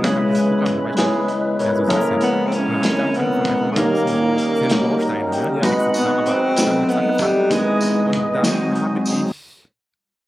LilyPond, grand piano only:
<<
  \new Staff \with { instrumentName = "Grand piano" } { \time 6/8 \key gis \minor \tempo 4. = 64 << { r2 <b' dis''>8 <ais' cis''>16 <gis' b'>16~ | <gis' b'>16 r2 r8. | r2 ais''8 g''8 | r2. |
r2. | } \\ { <gis b cis' e' b'>4 r8 <gis b cis' e' gis'>4 r8 | <gis ais cis' e' a' ais'>4 r8 <gis ais bis cis' e' ais'>4 r8 | <g ais cis' dis' ais'>4 r8 <g ais cis' dis' fis' g'>4 r8 | <gis b dis' fis' b'>4 r8 <a c' dis' fis' b'>4 r8 |
<gis b dis' e' ais' b'>4 r8 <gis bis dis' fis' bis'>4 r8 | } >> }
  \new Staff \with { instrumentName = "Grand piano" } { \clef bass \time 6/8 \key gis \minor <cis, cis>2. | <ais,, cis>2. | <dis, dis>2. | <gis,, gis,>4. <b,, b,>4. |
<gis,, gis,>4. <gis,, gis,>4. | }
>>